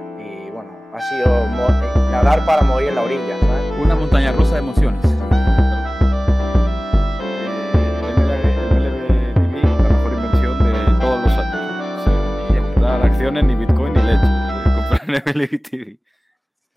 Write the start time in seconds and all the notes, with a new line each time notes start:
Already playing: F3 C4 D4 E4 A4
1.00 G5
1.25 C2 G3 C4 D4 E4 A#4
1.54 E5
1.68 C2
1.81 D5
1.95 C2
2.06 G3 C4 D4 E4 G4
2.23 A#1
2.35 E5
2.61 A1
2.87 F#3 C4 D4 E4 A4 C5
3.03 F#3 C4 D4 E4 F#4
3.16 B4
3.41 G1 G3 A#3 D4 F4 A4
3.48 B3
3.70 A4
3.85 G1
3.97 B4
4.12 A1
4.23 G3 A#3 D4 F4 G4
4.30 B3
4.39 A1
4.77 G1
5.04 D2
5.20 G3 B3 D4 F4 G4
5.31 C2 G3 C4 D4 E4 A#4 G5
5.47 A1
5.58 C2
5.86 E5
6.01 C2
6.13 D5
6.28 C2
6.39 G3 C4 D4 E4 G4
6.55 A#1
6.67 E5
6.93 G1
7.20 G3 C4 C#4 F4 A4 C5
7.36 G3 C4 C#4 F4 A4
7.48 D5
7.74 D2 F3 C4 D4 E4 A4
8.02 A4 B4 D5
8.17 D2
8.29 C5
8.44 C2
8.55 F3 C4 D4 E4 A#4
8.63 C5
8.71 C2
9.09 A1
9.36 F2
9.52 F3 C4 D4 E4 A4
9.63 D2 A4 B4 D5
9.79 A1
9.90 C2 G3 C4 D4 E4 A#4
10.19 E5
10.33 C2
10.60 C2
10.71 G3 C4 D4 E4 A#4 B4 C#5 E5
10.87 A#1
11.00 C5 E5 G5
11.26 A1 C5 E5 G5
11.52 F#3 C4 D4 E4 A4 F#5
11.68 F#3 C4 D4 E4 F#4
11.81 D5
11.97 D5
12.07 G1 G3 B3 D4 F4 A4
12.50 G1
12.77 A1
12.88 G3 B3 D4 F4 G4
13.03 A1
13.42 G1
13.69 D2
13.84 G3 B3 D4 F4 B4
13.95 C2 G3 C4 D4 E4 A4 C5 E5 G5
14.03 A#4
14.12 A1
14.23 C2
14.51 E5
14.66 C2
14.93 C2